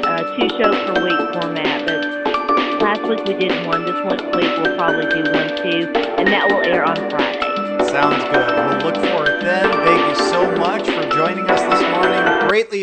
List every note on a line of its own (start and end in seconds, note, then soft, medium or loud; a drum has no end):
0.00 0.23 E2 medium
0.00 1.19 B3 medium
0.00 6.71 D4 medium
0.00 1.19 A4 medium
0.00 4.88 D5 medium
0.00 6.71 D5 medium
0.00 0.20 E6 medium
0.00 cross-stick medium
0.00 closed hi-hat loud
0.00 shaker medium
0.18 closed hi-hat medium
0.18 shaker soft
0.27 shaker soft
0.41 0.54 G3 medium
0.41 0.54 B3 medium
0.41 0.54 D4 medium
0.41 0.54 E4 medium
0.41 0.54 F#4 loud
0.41 closed hi-hat medium
0.41 shaker soft
0.49 1.15 E1 medium
0.49 cross-stick medium
0.49 closed hi-hat loud
0.49 shaker medium
0.64 0.71 G3 medium
0.64 0.71 B3 medium
0.64 0.71 D4 medium
0.64 0.71 E4 medium
0.64 0.71 F#4 loud
0.64 0.76 E6 medium
0.64 closed hi-hat medium
0.64 shaker soft
0.72 snare loud
0.72 shaker soft
0.87 closed hi-hat soft
0.87 shaker soft
0.95 1.07 G3 medium
0.95 1.07 B3 medium
0.95 1.07 D4 medium
0.95 1.07 E4 medium
0.95 1.07 F#4 loud
0.95 1.07 G6 medium
0.95 closed hi-hat loud
0.95 shaker medium
1.10 1.25 E6 medium
1.10 closed hi-hat medium
1.10 shaker soft
1.19 1.29 G1 loud
1.19 1.31 A#3 medium
1.19 3.03 C4 medium
1.19 1.31 D4 medium
1.19 1.31 F4 medium
1.19 1.31 G4 medium
1.19 1.31 A4 medium
1.19 shaker medium
1.33 closed hi-hat soft
1.33 shaker soft
1.42 2.07 G2 medium
1.42 closed hi-hat loud
1.42 shaker medium
1.55 closed hi-hat medium
1.55 shaker soft
1.65 snare loud
1.65 shaker soft
1.79 closed hi-hat soft
1.87 2.04 G6 medium
1.87 closed hi-hat loud
1.87 shaker loud
2.02 closed hi-hat medium
2.02 shaker soft
2.11 shaker medium
2.25 2.39 A#3 medium
2.25 2.39 D4 medium
2.25 2.39 F4 medium
2.25 2.39 G4 medium
2.25 2.38 A4 loud
2.25 snare medium
2.25 closed hi-hat soft
2.25 shaker soft
2.34 3.00 G1 loud
2.34 2.46 D6 medium
2.34 cross-stick medium
2.34 closed hi-hat loud
2.34 shaker medium
2.49 2.56 A#3 medium
2.49 2.56 D4 medium
2.49 2.56 F4 medium
2.49 2.56 G4 medium
2.49 2.56 A4 medium
2.49 2.80 D6 medium
2.49 closed hi-hat medium
2.49 shaker soft
2.57 snare loud
2.57 shaker medium
2.72 closed hi-hat soft
2.72 shaker soft
2.80 2.92 A#3 medium
2.80 2.92 D4 medium
2.80 2.92 F4 medium
2.80 2.92 G4 medium
2.80 2.92 A4 loud
2.80 closed hi-hat loud
2.80 shaker medium
2.95 closed hi-hat medium
2.95 shaker soft
3.03 3.14 E1 loud
3.03 3.15 G3 medium
3.03 4.88 B3 medium
3.03 3.15 B3 medium
3.03 3.15 D4 medium
3.03 3.15 E4 medium
3.03 3.15 F#4 medium
3.03 shaker medium
3.18 closed hi-hat soft
3.18 shaker soft
3.26 3.92 E2 medium
3.26 closed hi-hat loud
3.26 shaker medium
3.41 closed hi-hat medium
3.41 shaker soft
3.50 snare loud
3.50 shaker soft
3.64 closed hi-hat soft
3.72 3.89 E6 medium
3.72 cross-stick medium
3.72 closed hi-hat loud
3.72 shaker medium
3.87 closed hi-hat medium
3.87 shaker soft
3.95 shaker medium
4.10 4.23 G3 medium
4.10 4.23 B3 medium
4.10 4.23 D4 medium
4.10 4.23 E4 medium
4.10 4.23 F#4 loud
4.10 closed hi-hat soft
4.10 shaker soft
4.18 4.84 E1 loud
4.18 cross-stick medium
4.18 closed hi-hat loud
4.18 shaker loud
4.33 4.40 G3 medium
4.33 4.40 B3 medium
4.33 4.40 D4 medium
4.33 4.40 E4 medium
4.33 4.40 F#4 medium
4.33 4.45 E6 medium
4.33 closed hi-hat medium
4.33 shaker soft
4.42 snare loud
4.42 shaker medium
4.56 closed hi-hat soft
4.56 shaker soft
4.65 4.77 G3 medium
4.65 4.77 B3 medium
4.65 4.77 D4 medium
4.65 4.77 E4 medium
4.65 4.77 F#4 medium
4.65 4.77 G6 medium
4.65 closed hi-hat medium
4.65 shaker medium
4.79 closed hi-hat medium
4.79 shaker soft
4.88 4.98 G1 loud
4.88 5.00 A#3 medium
4.88 6.73 C4 medium
4.88 5.00 D4 medium
4.88 5.00 F4 medium
4.88 5.00 G4 medium
4.88 5.00 A4 medium
4.88 5.04 G6 medium
4.88 shaker medium
5.02 closed hi-hat soft
5.02 shaker soft
5.11 5.76 G2 medium
5.11 6.73 A#4 medium
5.11 5.20 G6 medium
5.11 closed hi-hat loud
5.11 shaker loud
5.15 12.51 D5 medium
5.25 5.31 G6 medium
5.25 closed hi-hat medium
5.25 shaker soft
5.34 snare loud
5.34 shaker medium
5.49 closed hi-hat medium
5.57 closed hi-hat loud
5.57 shaker medium
5.71 closed hi-hat medium
5.71 shaker soft
5.81 shaker medium
5.95 6.08 A#3 loud
5.95 6.08 D4 medium
5.95 6.08 F4 medium
5.95 6.08 G4 medium
5.95 6.08 A4 loud
5.95 snare medium
5.95 closed hi-hat medium
5.95 shaker soft
6.03 6.69 G1 medium
6.03 cross-stick medium
6.03 closed hi-hat loud
6.03 shaker loud
6.18 6.25 A#3 medium
6.18 6.25 D4 medium
6.18 6.25 F4 medium
6.18 6.25 G4 medium
6.18 6.25 A4 loud
6.18 closed hi-hat medium
6.18 shaker soft
6.26 6.78 A#6 medium
6.26 snare loud
6.26 shaker medium
6.41 closed hi-hat soft
6.41 shaker soft
6.49 6.61 A#3 medium
6.49 6.61 D4 medium
6.49 6.61 F4 medium
6.49 6.61 G4 medium
6.49 6.61 A4 loud
6.49 closed hi-hat loud
6.49 shaker medium
6.64 closed hi-hat medium
6.64 shaker soft
6.72 6.83 E1 loud
6.72 6.84 G3 medium
6.72 6.84 B3 medium
6.72 8.57 B3 medium
6.72 12.51 D4 medium
6.72 6.84 D4 medium
6.72 6.84 E4 medium
6.72 6.84 F#4 medium
6.72 12.51 D5 medium
6.72 shaker medium
6.87 closed hi-hat soft
6.87 high conga medium
6.87 shaker soft
6.95 7.61 E2 medium
6.95 8.57 A4 medium
6.95 closed hi-hat loud
6.95 shaker medium
7.09 8.57 E4 medium
7.09 closed hi-hat medium
7.09 shaker soft
7.18 snare loud
7.18 shaker medium
7.33 closed hi-hat medium
7.41 7.58 E6 medium
7.41 cross-stick medium
7.41 closed hi-hat loud
7.41 shaker medium
7.56 closed hi-hat medium
7.56 high conga medium
7.56 shaker soft
7.65 shaker medium
7.79 7.92 G3 medium
7.79 7.92 B3 medium
7.79 7.92 D4 medium
7.79 7.92 E4 medium
7.79 7.92 F#4 loud
7.79 closed hi-hat soft
7.79 shaker soft
7.88 8.53 E1 medium
7.88 cross-stick medium
7.88 closed hi-hat loud
7.88 shaker medium
8.02 8.09 G3 medium
8.02 8.09 B3 medium
8.02 8.09 D4 medium
8.02 8.09 E4 medium
8.02 8.09 F#4 loud
8.02 8.14 E6 loud
8.02 closed hi-hat medium
8.02 shaker soft
8.11 snare loud
8.11 shaker medium
8.25 closed hi-hat soft
8.25 shaker soft
8.34 8.46 G3 medium
8.34 8.46 B3 medium
8.34 8.46 D4 medium
8.34 8.46 E4 medium
8.34 8.46 F#4 loud
8.34 8.46 G6 medium
8.34 closed hi-hat loud
8.34 shaker medium
8.48 8.63 E6 medium
8.48 closed hi-hat medium
8.48 shaker soft
8.57 8.68 G1 loud
8.57 8.69 A#3 medium
8.57 10.42 C4 medium
8.57 8.69 D4 medium
8.57 8.69 F4 medium
8.57 8.69 G4 medium
8.57 8.69 A4 medium
8.57 shaker medium
8.71 closed hi-hat soft
8.71 high conga medium
8.71 shaker soft
8.76 10.42 F4 medium
8.80 9.46 G2 medium
8.80 closed hi-hat loud
8.80 shaker medium
8.95 closed hi-hat medium
8.95 high conga medium
8.95 shaker soft
9.03 snare loud
9.03 shaker soft
9.18 closed hi-hat medium
9.26 9.43 G6 medium
9.26 closed hi-hat loud
9.26 shaker medium
9.40 closed hi-hat medium
9.40 high conga medium
9.40 shaker soft
9.49 shaker medium
9.64 9.77 A#3 medium
9.64 9.77 D4 medium
9.64 9.77 F4 medium
9.64 9.77 G4 medium
9.64 9.77 A4 loud
9.64 snare medium
9.64 closed hi-hat medium
9.64 shaker soft
9.72 10.38 G1 medium
9.72 9.84 D6 loud
9.72 cross-stick medium
9.72 closed hi-hat loud
9.72 shaker medium
9.87 9.94 A#3 medium
9.87 9.94 D4 medium
9.87 9.94 F4 medium
9.87 9.94 G4 medium
9.87 9.94 A4 medium
9.87 10.19 D6 medium
9.87 closed hi-hat medium
9.87 shaker soft
9.95 snare loud
9.95 shaker medium
10.10 closed hi-hat soft
10.10 shaker soft
10.18 10.31 A#3 medium
10.18 10.31 D4 medium
10.18 10.31 F4 medium
10.18 10.31 G4 medium
10.18 10.31 A4 loud
10.18 closed hi-hat loud
10.18 shaker medium
10.33 closed hi-hat medium
10.33 shaker soft
10.42 10.52 E1 loud
10.42 10.54 G3 medium
10.42 10.54 B3 medium
10.42 12.27 B3 medium
10.42 10.54 D4 medium
10.42 10.54 E4 medium
10.42 10.54 F#4 medium
10.42 shaker medium
10.56 closed hi-hat soft
10.56 high conga medium
10.56 shaker soft
10.65 11.30 E2 medium
10.65 12.27 A4 medium
10.65 closed hi-hat loud
10.65 shaker medium
10.79 closed hi-hat medium
10.79 shaker soft
10.88 snare loud
10.88 shaker medium
11.02 closed hi-hat medium
11.11 11.27 E6 medium
11.11 cross-stick medium
11.11 closed hi-hat loud
11.11 shaker medium
11.25 closed hi-hat medium
11.25 high conga medium
11.25 shaker soft
11.34 shaker soft
11.48 11.62 G3 medium
11.48 11.62 B3 medium
11.48 11.62 D4 medium
11.48 11.62 E4 medium
11.48 11.62 F#4 loud
11.48 closed hi-hat medium
11.48 shaker soft
11.57 12.23 E1 loud
11.57 cross-stick medium
11.57 closed hi-hat loud
11.57 shaker loud
11.71 11.79 G3 medium
11.71 11.79 B3 medium
11.71 11.79 D4 medium
11.71 11.79 E4 medium
11.71 11.79 F#4 loud
11.71 11.83 E6 loud
11.71 closed hi-hat medium
11.71 shaker soft
11.80 snare loud
11.80 shaker soft
11.95 closed hi-hat soft
11.95 shaker soft
12.03 12.15 G3 loud
12.03 12.15 B3 medium
12.03 12.15 D4 medium
12.03 12.15 E4 medium
12.03 12.15 F#4 loud
12.03 12.15 G6 medium
12.03 closed hi-hat loud
12.03 shaker medium
12.18 closed hi-hat medium
12.18 shaker soft
12.26 12.37 G1 loud
12.26 12.38 A#3 medium
12.26 12.38 D4 medium
12.26 12.38 F4 medium
12.26 12.38 G4 medium
12.26 12.38 A4 medium
12.26 12.43 G6 medium
12.26 shaker soft
12.41 closed hi-hat soft
12.41 high conga medium
12.41 shaker soft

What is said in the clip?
uh, two show per week format, but last week we did one. This week we'll probably do one too, and that will air on Friday. Sounds good. We'll look for it then. Thank you so much for joining us this morning. Greatly